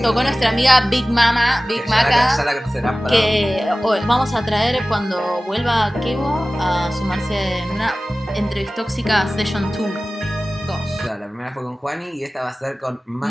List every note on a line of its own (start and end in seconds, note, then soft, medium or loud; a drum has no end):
0.00 1.30 C2 medium
0.00 2.80 A#3 medium
0.00 2.81 C4 medium
0.00 2.81 D#4 medium
0.00 1.26 G4 medium
0.00 2.82 G4 medium
0.00 1.27 G5 medium
0.12 muted clean electric guitar stroke soft
0.31 0.46 G4 soft
0.31 0.45 A#4 soft
0.31 0.45 D#5 medium
0.51 0.68 G4 medium
0.51 0.69 A#4 medium
0.51 0.69 D#5 medium
0.71 muted clean electric guitar stroke soft
0.91 1.04 G4 soft
0.91 1.04 A#4 soft
0.91 1.04 D#5 medium
1.10 muted clean electric guitar stroke soft
1.29 1.63 A#1 medium
1.29 2.82 A#4 medium
1.29 2.82 A#5 medium
1.49 muted clean electric guitar stroke soft
1.69 1.85 G4 medium
1.69 1.86 A#4 medium
1.69 1.86 D#5 medium
1.88 2.05 C2 medium
1.88 muted clean electric guitar stroke soft
2.06 2.40 C2 medium
2.06 2.24 G4 medium
2.06 2.24 A#4 medium
2.06 2.24 D#5 medium
2.26 muted clean electric guitar stroke soft
2.45 2.59 G4 soft
2.45 2.59 A#4 soft
2.45 2.59 F5 soft
2.64 2.82 C2 medium
2.64 muted clean electric guitar stroke soft
2.83 3.51 F1 loud
2.83 5.91 G#3 medium
2.83 5.92 A#3 medium
2.83 5.92 D#4 medium
2.83 3.01 G#4 medium
2.83 5.92 G#4 medium
2.83 5.93 G#4 medium
2.83 3.01 A#4 medium
2.83 3.02 D#5 medium
2.83 5.92 G#5 medium
3.23 muted clean electric guitar stroke soft
3.43 3.57 G#4 soft
3.43 3.56 A#4 soft
3.43 3.56 D#5 medium
3.62 3.79 G#4 medium
3.62 3.79 A#4 medium
3.62 3.80 D#5 medium
3.82 muted fingered electric bass stroke soft
3.82 muted clean electric guitar stroke soft
4.02 4.35 G#1 medium
4.02 4.15 G#4 medium
4.02 4.15 A#4 medium
4.02 4.15 D#5 medium
4.21 muted clean electric guitar stroke soft
4.41 4.74 F1 medium
4.60 muted clean electric guitar stroke soft
4.78 4.96 G1 medium
4.78 4.96 G#4 medium
4.78 4.96 A#4 medium
4.78 4.96 D#5 medium
4.98 muted clean electric guitar stroke soft
5.18 5.34 G#4 medium
5.18 5.35 A#4 medium
5.18 5.35 D#5 medium
5.38 muted clean electric guitar stroke soft
5.57 5.90 G1 medium
5.57 5.70 G#4 medium
5.57 5.70 A#4 soft
5.57 5.71 F5 medium
5.76 muted clean electric guitar stroke soft
5.94 7.51 C2 medium
5.94 9.02 A#3 medium
5.94 9.02 C4 medium
5.94 9.03 D#4 medium
5.94 6.12 G4 medium
5.94 6.12 A#4 medium
5.94 9.03 C5 medium
5.94 6.12 D#5 medium
5.94 9.03 C6 medium
5.98 6.04 F4 medium
6.05 9.07 G4 medium
6.35 muted clean electric guitar stroke soft
6.54 6.67 G4 soft
6.54 6.67 A#4 soft
6.54 6.67 D#5 medium
6.74 6.90 G4 medium
6.74 6.91 A#4 medium
6.74 6.91 D#5 medium
6.93 muted clean electric guitar stroke soft
7.12 7.25 G4 soft
7.12 7.25 A#4 medium
7.12 7.26 D#5 medium
7.32 muted clean electric guitar stroke soft
7.51 7.84 A#1 medium
7.70 muted clean electric guitar stroke soft
7.89 8.06 G4 medium
7.89 8.06 A#4 medium
7.89 8.07 D#5 medium
8.09 8.26 C2 medium
8.09 muted clean electric guitar stroke soft
8.27 8.62 C2 medium
8.27 8.48 G4 medium
8.27 8.47 A#4 medium
8.27 8.47 D#5 medium
8.48 muted clean electric guitar stroke soft
8.67 8.80 G4 medium
8.67 8.80 A#4 medium
8.67 8.81 F5 medium
8.86 9.04 C2 medium
8.86 muted clean electric guitar stroke soft
9.05 9.73 F1 medium
9.05 11.07 G#3 medium
9.05 11.07 A#3 medium
9.05 11.07 D#4 medium
9.05 11.07 G4 medium
9.05 9.22 G#4 medium
9.05 9.23 A#4 medium
9.05 9.23 D#5 medium
9.05 11.07 D#5 medium
9.05 11.07 D#6 medium
9.44 muted clean electric guitar stroke soft
9.63 9.77 G#4 soft
9.63 9.77 A#4 soft
9.63 9.77 D#5 soft
9.83 10.00 G#4 medium
9.83 10.00 A#4 medium
9.83 10.01 D#5 medium
10.03 muted clean electric guitar stroke soft
10.03 muted fingered electric bass stroke soft
10.21 10.56 G#1 medium
10.21 10.35 G#4 medium
10.21 10.35 A#4 medium
10.21 10.35 D#5 medium
10.41 muted clean electric guitar stroke soft
10.62 10.95 F1 medium
10.80 muted clean electric guitar stroke soft
10.99 11.07 G1 medium
10.99 11.07 G#4 medium
10.99 11.07 A#4 medium
10.99 11.07 D#5 medium